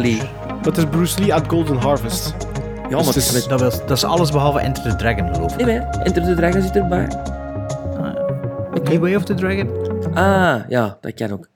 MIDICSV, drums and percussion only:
0, 0, Header, 1, 2, 480
1, 0, Start_track
1, 0, Tempo, 588235
1, 642, Time_signature, 4, 2, 24, 8
1, 8528, End_track
2, 0, Start_track
2, 0, Title_t, "Drums"
2, 44, Note_on_c, 9, 82, 57
2, 125, Note_off_c, 9, 82, 0
2, 164, Note_on_c, 9, 82, 50
2, 245, Note_off_c, 9, 82, 0
2, 403, Note_on_c, 9, 77, 61
2, 485, Note_off_c, 9, 77, 0
2, 522, Note_on_c, 9, 77, 49
2, 522, Note_on_c, 9, 82, 60
2, 603, Note_off_c, 9, 77, 0
2, 603, Note_off_c, 9, 82, 0
2, 642, Note_on_c, 9, 82, 46
2, 724, Note_off_c, 9, 82, 0
2, 762, Note_on_c, 9, 77, 45
2, 844, Note_off_c, 9, 77, 0
2, 1003, Note_on_c, 9, 82, 56
2, 1085, Note_off_c, 9, 82, 0
2, 1123, Note_on_c, 9, 82, 47
2, 1204, Note_off_c, 9, 82, 0
2, 1483, Note_on_c, 9, 82, 59
2, 1565, Note_off_c, 9, 82, 0
2, 1602, Note_on_c, 9, 82, 46
2, 1684, Note_off_c, 9, 82, 0
2, 1964, Note_on_c, 9, 77, 67
2, 1964, Note_on_c, 9, 82, 57
2, 2045, Note_off_c, 9, 77, 0
2, 2045, Note_off_c, 9, 82, 0
2, 2083, Note_on_c, 9, 82, 46
2, 2164, Note_off_c, 9, 82, 0
2, 2443, Note_on_c, 9, 77, 49
2, 2443, Note_on_c, 9, 82, 57
2, 2524, Note_off_c, 9, 77, 0
2, 2524, Note_off_c, 9, 82, 0
2, 2563, Note_on_c, 9, 82, 47
2, 2644, Note_off_c, 9, 82, 0
2, 2924, Note_on_c, 9, 82, 57
2, 3005, Note_off_c, 9, 82, 0
2, 3042, Note_on_c, 9, 82, 47
2, 3123, Note_off_c, 9, 82, 0
2, 3402, Note_on_c, 9, 82, 57
2, 3484, Note_off_c, 9, 82, 0
2, 3523, Note_on_c, 9, 82, 46
2, 3604, Note_off_c, 9, 82, 0
2, 3762, Note_on_c, 9, 77, 71
2, 3844, Note_off_c, 9, 77, 0
2, 3882, Note_on_c, 9, 82, 57
2, 3964, Note_off_c, 9, 82, 0
2, 4002, Note_on_c, 9, 82, 47
2, 4084, Note_off_c, 9, 82, 0
2, 4241, Note_on_c, 9, 77, 61
2, 4323, Note_off_c, 9, 77, 0
2, 4361, Note_on_c, 9, 77, 52
2, 4361, Note_on_c, 9, 82, 58
2, 4443, Note_off_c, 9, 77, 0
2, 4443, Note_off_c, 9, 82, 0
2, 4482, Note_on_c, 9, 82, 47
2, 4564, Note_off_c, 9, 82, 0
2, 4602, Note_on_c, 9, 77, 49
2, 4684, Note_off_c, 9, 77, 0
2, 4841, Note_on_c, 9, 82, 58
2, 4923, Note_off_c, 9, 82, 0
2, 4962, Note_on_c, 9, 82, 48
2, 5043, Note_off_c, 9, 82, 0
2, 5322, Note_on_c, 9, 82, 58
2, 5403, Note_off_c, 9, 82, 0
2, 5442, Note_on_c, 9, 82, 47
2, 5523, Note_off_c, 9, 82, 0
2, 5801, Note_on_c, 9, 77, 71
2, 5801, Note_on_c, 9, 82, 57
2, 5882, Note_off_c, 9, 77, 0
2, 5882, Note_off_c, 9, 82, 0
2, 5922, Note_on_c, 9, 82, 49
2, 6003, Note_off_c, 9, 82, 0
2, 6282, Note_on_c, 9, 77, 54
2, 6282, Note_on_c, 9, 82, 58
2, 6363, Note_off_c, 9, 77, 0
2, 6363, Note_off_c, 9, 82, 0
2, 8528, End_track
0, 0, End_of_file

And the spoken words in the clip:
Lee. Maar het is Bruce Lee at Golden Harvest. Ja, Dus maar het het is- met... Dat, was, dat is alles behalve Enter the Dragon, geloof ik. Nee, nee, Enter the Dragon zit erbij. New Way of the Dragon? Ah, ja, dat kan ook.